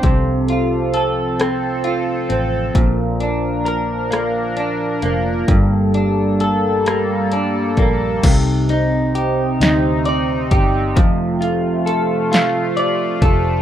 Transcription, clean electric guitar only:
\new Staff \with { instrumentName = "Clean electric guitar" } { \time 6/8 \key c \dorian \tempo 4. = 44 c8 f'8 a'8 c'8 f'8 c'8 | bes,8 d'8 bes'8 bes8 d'8 bes8 | g,8 d'8 a'8 bes8 d'8 bes8 | c8 ees'8 g'8 ees'8 d''8 g'8 |
f8 f'8 a'8 f'8 d''8 a'8 | }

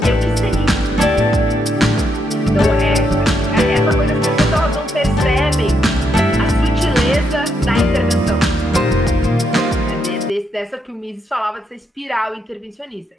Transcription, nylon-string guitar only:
\new Staff \with { instrumentName = "Nylon-string guitar" } { \time 4/4 \key d \major \tempo 4 = 93 <a d' e' g' b'>4. <a d' e' g' d''>2~ <a d' e' g' d''>8 | <a d' e' g' cis''>4. <a d' e' g' b'>4 <a d' e' g' b'>16 r4 r16 | <a d' e' g' c''>4. <a d' e' g' e''>2~ <a d' e' g' e''>8 | <bes ees' f' g' d''>4. <bes ees' f' g' c''>4 r16 <bes ees' f' g' c''>4~ <bes ees' f' g' c''>16 | }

